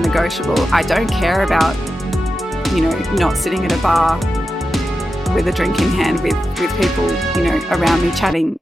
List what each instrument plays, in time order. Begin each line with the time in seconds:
Already playing: analog polysynth F#3 A3 C#4 G#4, analog synth pad F#3 A3 F#4 C#5 G#5
0.04 analog synth bass F#1, analog polysynth A4, kick, closed hi-hat
0.17 analog synth bass F#1, closed hi-hat
0.30 analog polysynth F#3 A3 C#4 G#4, closed hi-hat
0.43 analog synth bass C#2, closed hi-hat
0.56 analog synth bass F#1, analog polysynth G#4, kick, snare, closed hi-hat
0.69 analog synth bass F#1, analog polysynth F#3 A3 C#4 G#4, closed hi-hat
0.83 analog synth bass F#1, closed hi-hat
0.96 analog synth bass F#1, closed hi-hat
1.09 analog synth bass F#1, analog polysynth F#3 A3 C#4 F#4 G#4, kick, closed hi-hat
1.22 analog synth bass F#1, closed hi-hat
1.35 analog polysynth G#4, kick, closed hi-hat
1.48 analog synth bass F#1, analog polysynth F#3 A3 C#4 G#4, closed hi-hat
1.61 analog synth bass F#1, kick, snare, closed hi-hat
1.74 analog synth bass F#1, closed hi-hat
1.87 analog synth bass F#1, closed hi-hat
2.00 analog synth bass F#1, analog polysynth F#3 A3 D4 A4, closed hi-hat
2.13 analog synth bass F#1, analog synth pad A3 D4, analog polysynth F#4, kick, closed hi-hat
2.26 analog synth bass F#1, closed hi-hat
2.39 analog polysynth F#3 A3 D4 A4, closed hi-hat
2.52 analog synth bass F#1, closed hi-hat
2.65 analog synth bass F#1, kick, snare, closed hi-hat
2.78 analog synth bass F#1, analog polysynth F#3 A3 D4 A4, closed hi-hat
2.91 analog synth bass F#1, analog polysynth B4, closed hi-hat
3.04 analog synth bass E1, closed hi-hat
3.17 analog synth bass C#2, analog polysynth F#3 A3 D4 A4, kick, closed hi-hat
3.30 analog synth bass C#2, closed hi-hat
3.43 analog polysynth F#4, closed hi-hat
3.56 analog synth bass C#2, analog polysynth F#3 A3 D4 A4, closed hi-hat
3.69 analog synth bass F#1, analog polysynth B4, kick, snare, closed hi-hat
3.83 analog synth bass F#1, closed hi-hat
3.95 analog synth bass F#1, closed hi-hat
4.09 analog synth bass F#1, analog polysynth E3 A3 C#4 F#4, closed hi-hat
4.21 analog synth bass F#1, analog synth pad C#4 F#4, analog polysynth A4, kick, closed hi-hat
4.35 analog synth bass F#1, closed hi-hat
4.48 analog polysynth E3 A3 C#4 F#4, closed hi-hat
4.61 analog synth bass C#2, closed hi-hat
4.73 analog synth bass F#1, analog polysynth G#4, kick, snare, closed hi-hat
4.87 analog synth bass F#1, analog polysynth E3 A3 C#4 F#4, closed hi-hat
5.00 analog synth bass F#1, closed hi-hat
5.13 analog synth bass F#1, closed hi-hat
5.26 analog synth bass F#2, analog polysynth E3 A3 C#4 F#4, kick, closed hi-hat
5.39 analog synth bass E1, closed hi-hat
5.52 analog polysynth A4, kick, closed hi-hat
5.65 analog synth bass F#1, closed hi-hat
5.78 analog synth bass F#1, analog polysynth E3 A3 C#4 F#4, kick, snare, closed hi-hat
5.91 analog synth bass F#1, analog polysynth E3 A3 C#4 F#4, closed hi-hat
6.04 analog synth bass F#1, closed hi-hat
6.17 analog synth bass F#1, closed hi-hat
6.30 analog synth bass F#1, analog synth pad F#3 A3 F#4 G#4 C#5, analog polysynth G#4, kick, closed hi-hat
6.43 analog synth bass F#1, closed hi-hat
6.56 analog polysynth F#3 A3 C#4 G#4 A4, clap, closed hi-hat
6.70 analog synth bass F#1, closed hi-hat
6.82 analog synth bass F#1, analog polysynth C#5, kick, snare, clap, closed hi-hat
6.95 analog synth bass F#1, analog polysynth F#3 A3 C#4 G#4, closed hi-hat
7.08 analog synth bass F#1, analog polysynth C#5, closed hi-hat
7.22 analog synth bass E1, closed hi-hat
7.35 analog synth bass C#2, analog polysynth F#3 A3 C#4 G#4, kick, closed hi-hat
7.48 analog synth bass C#2, closed hi-hat
7.61 closed hi-hat
7.74 analog synth bass C#2, analog polysynth F#3 A3 C#4 G#4, closed hi-hat
7.86 analog synth bass F#1, analog polysynth F#4, kick, snare, clap, closed hi-hat
8.00 analog synth bass F#1, closed hi-hat
8.13 analog synth bass F#1, closed hi-hat
8.26 analog synth bass F#1, analog polysynth F#3 A3 C#4 G#4, closed hi-hat